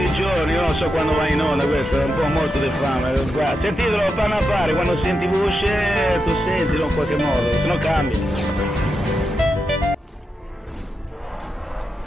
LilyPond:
<<
  \new Staff \with { instrumentName = "Cavaquinho" } { \time 4/4 \key c \major \tempo 4 = 96 <e' a' c'' e''>8 <e' a' c'' e''>16 <e' a' c'' e''>16 r16 <a' c'' e''>16 <e' a' c'' e''>16 <e' a' c'' e''>16 <f' a' c'' e''>8 <f' a' c'' e''>16 <a' c'' e''>8 <a' c'' e''>16 <f' a' c'' e''>16 <a' c'' e''>16 | <e' g' c'' d''>8 <e' g' c'' d''>16 <e' g' c'' d''>16 r16 <g' c'' d''>16 <e' g' c'' d''>16 <e' g' c'' d''>16 <f' a' c'' e''>8 <f' a' c'' e''>16 <a' c'' e''>8 <a' c'' e''>16 <f' a' c'' e''>16 <a' c'' e''>16 | <d' a' d'' f''>8 <d' a' d'' f''>16 <d' a' d'' f''>16 r16 <a' d'' f''>16 <d' a' d'' f''>16 <d' a' d'' f''>16 <a' b' c'' a''>8 <a' b' c'' a''>16 <b' c'' a''>8 <b' c'' a''>16 <a' b' c'' a''>16 <b' c'' a''>16 | <d' g' b' d''>8 <d' g' b' d''>16 <d' g' b' d''>16 r16 <g' b' d''>16 <d' g' b' d''>16 <d' g' b' d''>16 <d' g' b' d''>8 <d' g' b' d''>16 <g' b' d''>8 <g' b' d''>16 <d' g' b' d''>16 <g' b' d''>16 | }
  \new Staff \with { instrumentName = "Soprano saxophone" } { \time 4/4 \key c \major g'8. g'8. a'4 b'8. c''16 d''8~ | d''4 r2 c''8 b'16 a'16 | g'8. g'8. a'4 b'8. c''16 d''8~ | d''4 r2 e''8 d''16 f''16 | }
  \new Staff \with { instrumentName = "Nylon-string guitar" } { \time 4/4 \key c \major << { <g a e'>8 r16 <g a e'>16 <g a e'>8. <c' e' a'>8. <c' e' a'>8 r16 <c' e' a'>8. | <c' d' g'>16 r16 <c' d' g'>8. <c' d' g'>8. <c' e' a'>8 <c' e' a'>8. <c' e' a'>8 <d' f' a'>16~ | <d' f' a'>8 r8 <d' f' a'>8 r16 <c' e' b'>8. <c' e' b'>8 r16 <c' e' b'>8. | <d' g' b'>8. <d' g' b'>16 <d' g' b'>8 r16 <d' g' b'>8. <d' g' b'>8. <d' g' b'>8. | } \\ { c4 g,4 f4 c4 | e4 e4 f4 c4 | f4 f4 a4 e4 | g4 d4 g4 d4 | } >> }
  \new Staff \with { instrumentName = "Fingered electric bass" } { \clef bass \time 4/4 \key c \major c,4 e,4 f,8. c,16 c,8. f,16 | e,4 e,4 f,8. c,16 c,8. c,16 | f,4 bes,,4 a,,8. e,16 e,8. a,,16 | g,,4 g,4 g,,8 a,,8 g,,8 f,,8 | }
  \new DrumStaff \with { instrumentName = "Drums" } \drummode { \time 4/4 <hh bd ss>8 <hh ss>16 <hh bd>16 <hh bd ss>16 hh16 <hh ss>16 bd16 <hh bd ss>8 <hh ss>16 bd16 <hh bd ss>8 hh16 <hh bd ss>16 | <hh bd ss>16 hh16 <hh ss>16 bd16 <hh bd ss>16 hh16 <hh ss>16 <hh bd>16 <hh bd ss>8 <hh ss>16 bd16 <hh bd ss>8 hh16 <hh bd ss>16 | <hh bd ss>8 <hh ss>16 <hh bd>16 <hh bd ss>16 hh16 <hh ss>16 bd16 <hh bd ss>8 <hh ss>16 bd16 <hh bd ss>8 hh16 <hh bd ss>16 | <hh bd ss>16 hh16 <hh ss>16 bd16 <hh bd ss>16 hh16 <hh ss>16 <hh bd>16 <hh bd ss>8 <hh ss>16 bd16 <hh bd ss>8 hh16 <hh bd ss>16 | }
>>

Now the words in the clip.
i giorni, io non so quando va in onda, questo è un po' morto di fame. Sentitelo panna a fare, quando senti voce, tu sentilo in qualche modo, se no cambia.